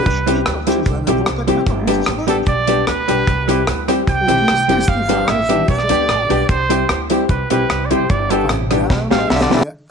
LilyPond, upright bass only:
\new Staff \with { instrumentName = "Upright bass" } { \clef bass \time 4/4 \key c \major \tempo 4 = 149 c,4 d,4 c,8 b,,8 c,8 f,,8 | g,,4 a,,4 b,,4 d,8 b,,8 | c,4 d,4 c,8 b,,8 c,8 f,,8 | g,,4 a,,4 b,,8 d,8 a,,8 b,,8 |
c,4 d,4 c,8 b,,8 c,8 f,,8 | g,,4 a,,4 b,,8 a,,8 b,,8 b,,8 | }